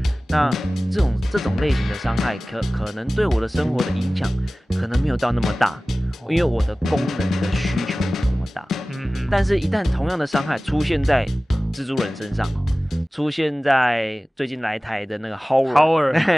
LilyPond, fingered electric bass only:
\new Staff \with { instrumentName = "Fingered electric bass" } { \clef bass \time 7/8 \key a \major \tempo 4 = 128 r8 e,16 b,16 r16 fis,8. b,,8 r8 fis,16 r16 | b,,8 r16 b,,8 r8. b,,8 r8 b,,8 | r8 e,16 b,16 r16 fis,8. b,,8 r8 fis,16 r16 | b,,8 r16 b,,8 r8. b,,8 r8 b,,8 |
r8 e,16 b,16 r16 fis,8. b,,8 r8 fis,16 r16 | b,,8 r4 r16 b,,8 gis,,8. fis,16 r16 | b,,8 r4 r16 b,,8 gis,,8. b,,16 r16 | a,,8 r4 r16 a,,8 fis,,8. e,16 r16 | }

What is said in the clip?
那这种这种类型的伤害，可可能对我的生活的影响，可能没有到那么大，因为我的功能的需求没有那么大。嗯哼。但是，一旦同样的伤害出现在蜘蛛人身上，出现在最近来台的那个 Howard，Howard，